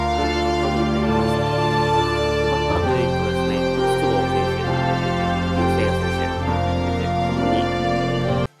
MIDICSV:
0, 0, Header, 1, 9, 480
1, 0, Start_track
1, 0, Tempo, 899550
1, 1529, Time_signature, 4, 2, 24, 8
1, 4513, End_track
2, 0, Start_track
2, 0, Title_t, "Violin section"
2, 0, Program_c, 0, 48
2, 0, Note_on_c, 0, 77, 73
2, 555, Note_off_c, 0, 77, 0
2, 575, Note_on_c, 0, 81, 71
2, 1528, Note_off_c, 0, 81, 0
2, 1537, Note_on_c, 0, 79, 66
2, 2475, Note_off_c, 0, 79, 0
2, 2487, Note_on_c, 0, 77, 62
2, 2970, Note_off_c, 0, 77, 0
2, 2970, Note_on_c, 0, 79, 62
2, 3453, Note_off_c, 0, 79, 0
2, 3457, Note_on_c, 0, 77, 60
2, 4396, Note_off_c, 0, 77, 0
2, 4420, Note_on_c, 0, 79, 57
2, 4513, Note_off_c, 0, 79, 0
2, 4513, End_track
3, 0, Start_track
3, 0, Title_t, "Violin section"
3, 0, Program_c, 1, 48
3, 0, Note_on_c, 1, 70, 55
3, 87, Note_on_c, 1, 69, 61
3, 93, Note_off_c, 1, 70, 0
3, 328, Note_on_c, 1, 67, 51
3, 332, Note_off_c, 1, 69, 0
3, 567, Note_on_c, 1, 65, 51
3, 572, Note_off_c, 1, 67, 0
3, 1044, Note_on_c, 1, 74, 65
3, 1046, Note_off_c, 1, 65, 0
3, 1516, Note_off_c, 1, 74, 0
3, 1529, Note_on_c, 1, 72, 59
3, 2006, Note_on_c, 1, 70, 62
3, 2010, Note_off_c, 1, 72, 0
3, 2249, Note_off_c, 1, 70, 0
3, 2249, Note_on_c, 1, 69, 56
3, 2971, Note_off_c, 1, 69, 0
3, 2979, Note_on_c, 1, 72, 58
3, 3212, Note_off_c, 1, 72, 0
3, 3213, Note_on_c, 1, 69, 54
3, 3454, Note_off_c, 1, 69, 0
3, 3458, Note_on_c, 1, 70, 52
3, 3935, Note_off_c, 1, 70, 0
3, 3939, Note_on_c, 1, 74, 59
3, 4417, Note_off_c, 1, 74, 0
3, 4420, Note_on_c, 1, 72, 50
3, 4513, Note_off_c, 1, 72, 0
3, 4513, End_track
4, 0, Start_track
4, 0, Title_t, "Viola section"
4, 0, Program_c, 2, 48
4, 0, Note_on_c, 2, 65, 60
4, 0, Note_on_c, 2, 74, 61
4, 1508, Note_off_c, 2, 65, 0
4, 1508, Note_off_c, 2, 74, 0
4, 1526, Note_on_c, 2, 67, 60
4, 1526, Note_on_c, 2, 72, 60
4, 3430, Note_off_c, 2, 67, 0
4, 3431, Note_off_c, 2, 72, 0
4, 3458, Note_on_c, 2, 74, 57
4, 3460, Note_on_c, 2, 58, 59
4, 4513, Note_off_c, 2, 58, 0
4, 4513, Note_off_c, 2, 74, 0
4, 4513, End_track
5, 0, Start_track
5, 0, Title_t, "French horn"
5, 0, Program_c, 3, 60
5, 0, Note_on_c, 3, 65, 78
5, 566, Note_on_c, 3, 69, 86
5, 574, Note_off_c, 3, 65, 0
5, 1524, Note_on_c, 3, 67, 84
5, 1532, Note_off_c, 3, 69, 0
5, 2485, Note_on_c, 3, 65, 67
5, 2493, Note_off_c, 3, 67, 0
5, 2878, Note_off_c, 3, 65, 0
5, 2969, Note_on_c, 3, 67, 73
5, 3297, Note_off_c, 3, 67, 0
5, 3456, Note_on_c, 3, 65, 74
5, 4409, Note_on_c, 3, 67, 73
5, 4417, Note_off_c, 3, 65, 0
5, 4513, Note_off_c, 3, 67, 0
5, 4513, End_track
6, 0, Start_track
6, 0, Title_t, "Grand piano"
6, 0, Program_c, 4, 0
6, 0, Control_c, 4, 64, 127
6, 0, Note_on_c, 4, 38, 50
6, 81, Note_off_c, 4, 38, 0
6, 96, Note_on_c, 4, 62, 37
6, 99, Note_on_c, 4, 65, 39
6, 99, Note_on_c, 4, 69, 42
6, 554, Note_off_c, 4, 62, 0
6, 556, Note_off_c, 4, 65, 0
6, 556, Note_off_c, 4, 69, 0
6, 577, Note_on_c, 4, 45, 45
6, 1037, Note_off_c, 4, 45, 0
6, 1051, Note_on_c, 4, 62, 42
6, 1055, Note_on_c, 4, 65, 39
6, 1056, Note_on_c, 4, 69, 41
6, 1508, Note_off_c, 4, 62, 0
6, 1510, Note_off_c, 4, 65, 0
6, 1510, Note_off_c, 4, 69, 0
6, 1527, Note_on_c, 4, 41, 51
6, 1540, Control_c, 4, 64, 0
6, 1611, Control_c, 4, 64, 127
6, 1994, Note_off_c, 4, 41, 0
6, 2008, Note_on_c, 4, 60, 36
6, 2011, Note_on_c, 4, 65, 37
6, 2014, Note_on_c, 4, 67, 39
6, 2468, Note_off_c, 4, 60, 0
6, 2470, Note_off_c, 4, 65, 0
6, 2471, Note_off_c, 4, 67, 0
6, 2487, Note_on_c, 4, 36, 43
6, 2955, Note_off_c, 4, 36, 0
6, 2969, Note_on_c, 4, 60, 38
6, 2972, Note_on_c, 4, 65, 40
6, 2974, Note_on_c, 4, 69, 41
6, 3430, Note_off_c, 4, 60, 0
6, 3432, Note_off_c, 4, 65, 0
6, 3433, Note_off_c, 4, 69, 0
6, 3454, Note_on_c, 4, 41, 50
6, 3463, Control_c, 4, 64, 0
6, 3538, Control_c, 4, 64, 127
6, 3918, Note_off_c, 4, 41, 0
6, 3936, Note_on_c, 4, 60, 35
6, 3941, Note_on_c, 4, 62, 36
6, 3941, Note_on_c, 4, 70, 36
6, 4394, Note_off_c, 4, 60, 0
6, 4396, Note_off_c, 4, 62, 0
6, 4397, Note_off_c, 4, 70, 0
6, 4416, Note_on_c, 4, 46, 42
6, 4513, Note_off_c, 4, 46, 0
6, 4513, End_track
7, 0, Start_track
7, 0, Title_t, "Harp"
7, 0, Program_c, 5, 46
7, 0, Note_on_c, 5, 50, 49
7, 0, Note_on_c, 5, 62, 41
7, 0, Note_on_c, 5, 65, 39
7, 0, Note_on_c, 5, 81, 44
7, 1430, Note_on_c, 5, 41, 48
7, 1456, Note_on_c, 5, 60, 42
7, 1472, Note_off_c, 5, 65, 0
7, 1479, Note_on_c, 5, 65, 38
7, 1498, Note_off_c, 5, 50, 0
7, 1502, Note_on_c, 5, 67, 39
7, 1510, Note_off_c, 5, 62, 0
7, 1674, Note_off_c, 5, 81, 0
7, 3352, Note_off_c, 5, 41, 0
7, 3359, Note_on_c, 5, 41, 48
7, 3377, Note_off_c, 5, 60, 0
7, 3383, Note_on_c, 5, 60, 37
7, 3408, Note_on_c, 5, 62, 37
7, 3430, Note_on_c, 5, 58, 36
7, 3459, Note_off_c, 5, 67, 0
7, 3560, Note_off_c, 5, 65, 0
7, 4513, Note_off_c, 5, 41, 0
7, 4513, Note_off_c, 5, 58, 0
7, 4513, Note_off_c, 5, 60, 0
7, 4513, Note_off_c, 5, 62, 0
7, 4513, End_track
8, 0, Start_track
8, 0, Title_t, "Cello section"
8, 0, Program_c, 6, 48
8, 0, Note_on_c, 6, 38, 60
8, 1526, Note_off_c, 6, 38, 0
8, 1528, Note_on_c, 6, 41, 57
8, 3432, Note_off_c, 6, 41, 0
8, 3449, Note_on_c, 6, 41, 55
8, 4513, Note_off_c, 6, 41, 0
8, 4513, End_track
9, 0, Start_track
9, 0, Title_t, "Double bass section"
9, 0, Program_c, 7, 48
9, 0, Note_on_c, 7, 38, 56
9, 1528, Note_off_c, 7, 38, 0
9, 1531, Note_on_c, 7, 29, 58
9, 3433, Note_off_c, 7, 29, 0
9, 3455, Note_on_c, 7, 29, 53
9, 4513, Note_off_c, 7, 29, 0
9, 4513, End_track
0, 0, End_of_file